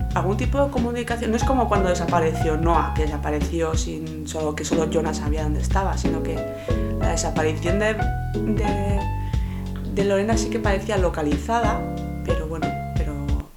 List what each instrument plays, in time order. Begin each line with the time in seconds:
Already playing: upright piano F#3 A#3 C4 F#5
0.10 upright bass C2, closed hi-hat
0.33 closed hi-hat
0.43 kick, closed hi-hat
0.65 muted upright bass stroke, snare
0.76 upright bass D#2, snare, closed hi-hat
1.09 upright bass D2, closed hi-hat
1.41 upright bass C#2, upright piano G#5, kick, closed hi-hat
1.75 upright piano F3 G#3 B3 F5, kick, closed hi-hat
2.08 upright bass B1, snare, closed hi-hat
2.35 upright piano F5
2.40 upright piano F#5, kick, closed hi-hat
2.63 kick
2.74 upright bass C#2, upright piano G#5, closed hi-hat
2.96 kick, closed hi-hat
3.07 closed hi-hat
3.40 upright bass D2, snare, closed hi-hat
3.73 upright bass E2, kick, closed hi-hat
4.07 closed hi-hat
4.40 closed hi-hat
4.71 upright bass D2, upright piano F#3 A3 D4, snare, closed hi-hat
5.06 closed hi-hat
5.27 kick
5.38 upright bass B1, closed hi-hat
5.60 closed hi-hat
5.70 kick, closed hi-hat
5.93 snare, closed hi-hat
6.04 upright bass A1, upright piano G#3 B3 C#4, snare, closed hi-hat
6.36 upright bass G1, upright piano E5, closed hi-hat
6.68 upright bass F#1, upright piano G#3 A3 E4 C#5, kick, closed hi-hat
7.01 upright piano E5, kick, closed hi-hat
7.36 upright bass G#1, snare, closed hi-hat
7.66 upright piano E5, kick, closed hi-hat
7.99 upright bass E1, upright piano F#5, kick, closed hi-hat
8.34 upright piano G#3 A3 E4, closed hi-hat
8.57 kick
8.64 upright piano G#5, snare, closed hi-hat
8.69 upright bass F#1
8.90 kick
8.97 upright bass G1, upright piano A5, closed hi-hat
9.33 upright bass F#1, kick, closed hi-hat
9.66 closed hi-hat
9.99 upright bass A1, snare, closed hi-hat
10.32 upright piano G#3 A3 E4, kick, closed hi-hat
10.64 upright bass C#2, kick, closed hi-hat
10.97 kick, closed hi-hat
11.31 upright bass D2, snare, closed hi-hat
11.63 upright bass C#2, upright piano F3 B3 D4 F5, kick, closed hi-hat
11.97 closed hi-hat
12.29 upright piano C#5, kick, closed hi-hat
12.62 upright bass C#2, upright piano F5, snare, closed hi-hat
12.96 kick, closed hi-hat
13.28 upright bass D2, kick, closed hi-hat